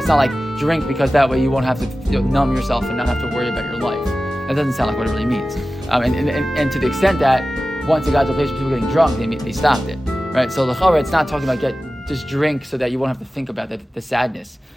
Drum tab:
HH |x--x--x--x--x--x--x--x--|x--x--x--x--x--x--x--x--|x--x--x--x--x--x--x--x--|x--x--x--x--x--x--x--x--|
SD |r-----------r--------r--|------r-----r-----------|r-----------r--------r--|------r-----r-----------|
T2 |------------------------|------------------------|------------------------|------------------------|
BD |o--------o--o--------o--|o--------o--o--------o--|o--------o--o--------o--|o--------o--o--------o--|

HH |x--x--x--x--------------|x--x--x--x--x--x--x--x--|x--x--x--x--x--x--x--x--|
SD |r-----------o-----o-o---|------r-----r-----------|r-----------r--------r--|
T2 |----------------o-------|------------------------|------------------------|
BD |o--------o--o-----------|o--------o--o--------o--|o--------o--o--------o--|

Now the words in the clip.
It's not like drink because that way you won't have to you know, numb yourself and not have to worry about your life. That doesn't sound like what it really means. Um, and, and, and, and to the extent that once it got to a place where people were getting drunk, they, they stopped it. Right? So the chara, it's not talking about get just drink so that you won't have to think about the, the sadness